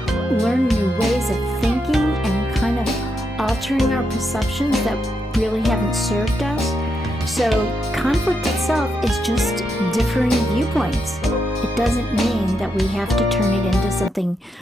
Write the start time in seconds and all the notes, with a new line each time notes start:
0.06 F2 C3 F3 G#3 C4 F4 G#4 A#4 C5 F5 G#5 C6, kick, closed hi-hat
0.11 C5
0.16 C5
0.39 closed hi-hat, tambourine
0.70 F2, kick, closed hi-hat, tambourine
0.99 C2 G#3 C4 F4 G#4 A#4, snare, closed hi-hat, tambourine
1.32 closed hi-hat
1.62 F4, kick, closed hi-hat, tambourine
1.92 C2 C3 E3 G3 A#3 C4 E4 G4 A4 C5 E5 G5 A#5, kick, closed hi-hat
2.02 A#4
2.25 closed hi-hat, tambourine
2.56 C2, kick, closed hi-hat, tambourine
2.85 G1 G3 C4 E4 G4, snare, closed hi-hat, tambourine
3.17 closed hi-hat
3.48 kick, closed hi-hat, tambourine
3.78 F1 C3 F3 G#3 C4 F4 C5 F5 G#5 C6, kick, closed hi-hat
4.10 closed hi-hat, tambourine
4.42 F1, kick, closed hi-hat, tambourine
4.71 G#1 G#2 D#3 G#3 C4 D#4 G4 C5 D#5 G5, snare, closed hi-hat, tambourine
5.04 closed hi-hat
5.34 kick, closed hi-hat, tambourine
5.63 A#1 A#2 D#3 F3 A#3 D#4 F4 A#4 D#5, kick, closed hi-hat
5.68 F5 A#5 D#6
5.97 closed hi-hat, tambourine
6.27 A#1, kick, closed hi-hat, tambourine
6.56 D#2 D#3 G3 A#3 C#4 D#4 G4 C#5 G5 C#6, snare, tambourine
7.05 mid tom
7.21 floor tom, tambourine
7.37 snare
7.49 G#1 G#2 C3 D#3 G#3 C4 D#4 F4 C5 C6 D#6, kick, splash
7.83 closed hi-hat, tambourine
8.14 G#1, kick, closed hi-hat, tambourine
8.43 D#2 G#3 C4 D#4 G4 C5, snare, closed hi-hat, tambourine
8.47 G4
8.75 closed hi-hat
9.06 G#4, kick, closed hi-hat, tambourine
9.35 A#1 A#2 F3 G#3 A#3 C#4 D4 F4 A#4 F5 A#5 D6, kick, closed hi-hat
9.39 D4 A#4
9.69 closed hi-hat, tambourine
10.00 A#1, kick, closed hi-hat, tambourine
10.30 D#2 D#3 G3 A#3 C#4 D#4 G4 A4 D#5 G5 A#5 C#6, snare, closed hi-hat, tambourine
10.40 A#4
10.61 closed hi-hat
10.92 kick, closed hi-hat, tambourine
11.22 G#1 G#2 C3 G#3 C4 D#4 G#4 A#4 D#5 G#5 C6 D#6, kick, closed hi-hat
11.32 C5
11.55 closed hi-hat, tambourine
11.86 G#1, kick, closed hi-hat, tambourine
12.15 F1 A3 C#4 D#4 F4 C#5 F5 C#6, snare, closed hi-hat, tambourine
12.48 closed hi-hat
12.79 kick, closed hi-hat, tambourine
13.08 A#1 A#2 D3 F3 A#3 D4 F4 A#4 D5 A#5 D6, kick, closed hi-hat
13.42 closed hi-hat, tambourine
13.73 A#1 G4, kick, closed hi-hat, tambourine
14.02 A#3 D4 F4 D5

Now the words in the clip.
learn new ways of thinking and kind of altering our perceptions that really haven't served us. So, conflict itself is just differing viewpoints. It doesn't mean that we have to turn it into something